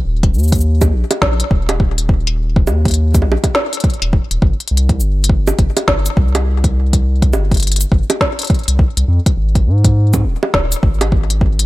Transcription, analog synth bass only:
X:1
M:4/4
L:1/16
Q:"Swing 16ths" 1/4=103
K:Cm
V:1 name="Analog synth bass" clef=bass
E,,,2 E,,4 B,,, z B,,, z E,,,6- | E,,,2 E,,4 B,,, z4 E,,, z E,,, G,,, z | C,,2 G,,,3 z G,,, z G,,, z C,,6- | C,,2 G,,,3 z G,,, z4 C,, z C,, F,, z |
A,,,2 A,,4 E,,, z E,,, z A,,,6 |]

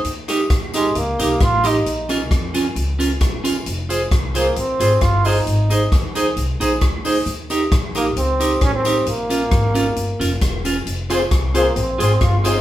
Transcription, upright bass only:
X:1
M:4/4
L:1/8
Q:"Swing" 1/4=133
K:Fm
V:1 name="Upright bass" clef=bass
E,,2 B,,,2 D,, C,, =A,,,2 | B,,,2 F,,2 D,,2 =E,,,2 | F,,,2 C,,2 B,,, A,,, G,,,2 | A,,,2 E,,2 C,, B,,, =D,,2 |
E,,2 B,,,2 D,,2 =A,,,2 | B,,,2 A,,,2 G,,, F,,, =E,,,2 | F,,,2 C,,2 B,,, A,,, G,,,2 |]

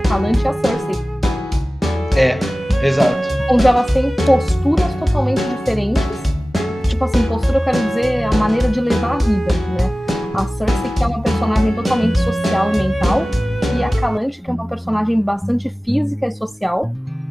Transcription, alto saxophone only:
X:1
M:4/4
L:1/8
Q:1/4=102
K:F#m
V:1 name="Alto saxophone"
F G3 z2 A2 | B c3 B2 A F- | F4- F z A2 | B c3 B2 B G |
F G3 z2 A2 | B c3 B3 A |]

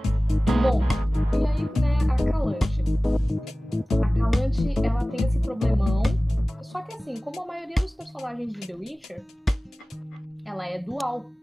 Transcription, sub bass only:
X:1
M:4/4
L:1/16
Q:"Swing 16ths" 1/4=70
K:G#phr
V:1 name="Sub bass" clef=bass
G,,,2 B,,,2 G,,,3 z B,,,2 F,,, z G,,,3 z | z2 A,,,2 G,,, E,,, G,,, z A,,, z B,,, A,,, A,,,2 z2 | z16 |]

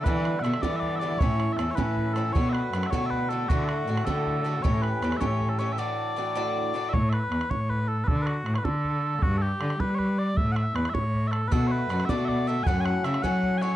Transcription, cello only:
X:1
M:6/8
L:1/8
Q:3/8=105
K:Amix
V:1 name="Cello" clef=bass
E,2 B,, E,3 | A,,2 E,, A,,3 | B,,2 F,, B,,3 | D,2 A,, D,3 |
A,,2 E,, A,,3 | z6 | A,,2 E,, A,,3 | D,2 A,, D,3 |
G,,2 D, G,3 | A,,2 E,, A,,3 | B,,2 F,, B,,3 | F,,2 C, F,3 |]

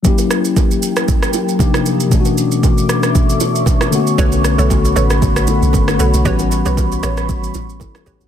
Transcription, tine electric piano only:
X:1
M:4/4
L:1/16
Q:"Swing 16ths" 1/4=116
K:F#phr
V:1 name="Tine electric piano"
z16 | z16 | z16 | z12 [EA]2 [CG] [CF] |]
V:2 name="Tine electric piano"
[F,^A,CEG]12 [=C,=F,_B,D_EG]4 | [B,,E,A,CDEF]12- [B,,E,A,CDEF]2 [D,A,^A,B,CF]2- | [D,A,^A,B,CF]8- [D,=A,^A,B,CF]2 [D,=A,B,CA]6 | [E,G,B,CF]16 |]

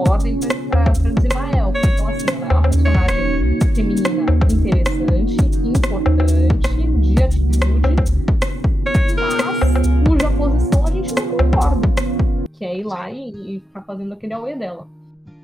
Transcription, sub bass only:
X:1
M:4/4
L:1/16
Q:"Swing 16ths" 1/4=135
K:Ebm
V:1 name="Sub bass" clef=bass
z6 E,,2 E,, z6 z | z6 E,,2 E,,3 E,,,3 D,, z | z6 E,,2 E,, z6 z | z6 E,,4 B,,,4 D,,2- |
D,,6 D,,2 D,, z6 z | z6 D,,2 D,,3 A,,,3 C,, z | z6 D,,2 D,, z6 z |]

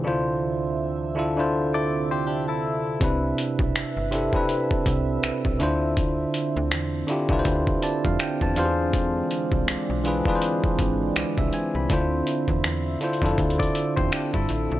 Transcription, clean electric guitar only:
X:1
M:4/4
L:1/16
Q:"Swing 16ths" 1/4=81
K:Ddor
V:1 name="Clean electric guitar"
z8 z [Ad]2 [Gc] [DG] [EA]3 | z16 | z16 | z16 |
z8 z [Ad]2 [Gc] [DG] [EA]3 |]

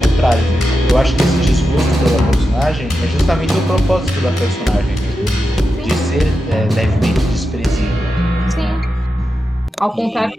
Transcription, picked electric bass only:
X:1
M:4/4
L:1/16
Q:1/4=100
K:Bm
V:1 name="Picked electric bass" clef=bass
E,,,4 B,,,4 C,,4 D,,4 | B,,,4 E,,4 G,,4 F,,4 | B,,,4 B,,,4 E,,4 G,,4 | B,,, z2 B,,,12- B,,, |]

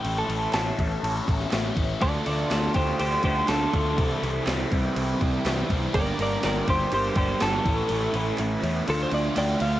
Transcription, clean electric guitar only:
X:1
M:4/4
L:1/16
Q:1/4=122
K:Dm
V:1 name="Clean electric guitar"
g A3 a8 z4 | [Ad]2 [Ad]2 [Ad]2 [Gc]2 [Gc]2 [Gc]2 A4- | A4 z12 | [Bd]2 [Bd]2 [Bd]2 [Gc]2 [Gc]2 [Gc]2 A4- |
A4 z4 A c d2 [dg]2 f2 |]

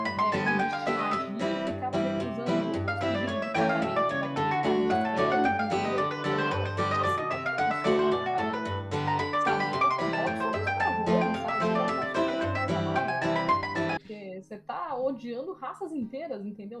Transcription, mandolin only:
X:1
M:4/4
L:1/8
Q:1/4=224
K:C
V:1 name="Mandolin"
b c' a _a g f e _e | e z6 z | z4 z f e d | ^c e g f e d c B |
A ^F z2 ^f A d f | g f e _e d B A c | B c d _e d e =e f | ^f e d c d ^F A B- |
B z2 _b =b d g b | (3c' d' c' b a g c e g | a3 g f e c d | e d c B c e z2 |
g _a =a b c' b a _a |]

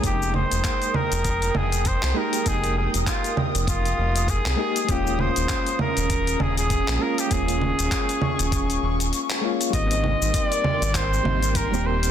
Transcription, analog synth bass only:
X:1
M:4/4
L:1/16
Q:"Swing 16ths" 1/4=99
K:Ebmix
V:1 name="Analog synth bass" clef=bass
F,,,3 F,,, z3 F,,,3 F,,,3 C,, z2 | F,,,3 F,,, z3 F,,,3 F,,,3 C,, z2 | E,,,3 E,,, z3 E,,,3 E,,,3 B,,, z2 | E,,,3 E,,, z3 E,,,3 E,,,2 z4 |
[K:Ablyd] A,,,3 A,,, z3 A,,,3 A,,,3 E,,,3 |]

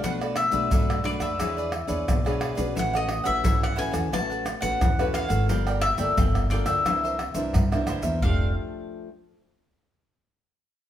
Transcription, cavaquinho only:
X:1
M:4/4
L:1/16
Q:1/4=88
K:Aphr
V:1 name="Cavaquinho"
[DA=Bd] [ABd] z [ABd] [DABd]2 [DABd] [ABd] [E^GBd] [GBd] z [GBd]2 [GBd] [EGBd] [GBd] | [EA^c^f] [Acf] z [Acf] [EAcf]2 [EAcf] [Acf] [EAcf] [Acf] z [Acf]2 [Acf] [EAcf] [Acf] | [FBdg] [Bdg] z [Bdg] [FBdg]2 [FBdg] [Bdg] [EBce] [Bce] z [Bce]2 [Bce] [EBce] [Bce] | [DAdf]2 z12 z2 |]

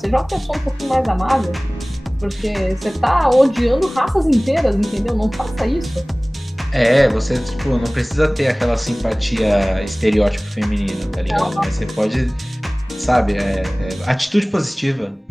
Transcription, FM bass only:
X:1
M:4/4
L:1/16
Q:"Swing 16ths" 1/4=119
K:G#m
V:1 name="FM bass" clef=bass
E,,2 E,,,2 z3 E,, z2 E,,2 z B,,, B,,, z | E,,2 E,,,2 z3 E,, z4 B,,, z3 | F,,,2 F,,2 z3 F,,, z2 F,,,2 z E,,, C,, z | F,,,2 F,,2 z3 F,,, z2 F,,,2 z E,,, C,, z |
G,,,2 G,,2 z3 G,,, z2 G,,,2 z F,,, D,, z | G,,,2 G,,2 z3 G,,, z4 z G,, z2 | B,,,2 B,,2 z3 B,,, z2 B,,,2 z F,,, F,, z |]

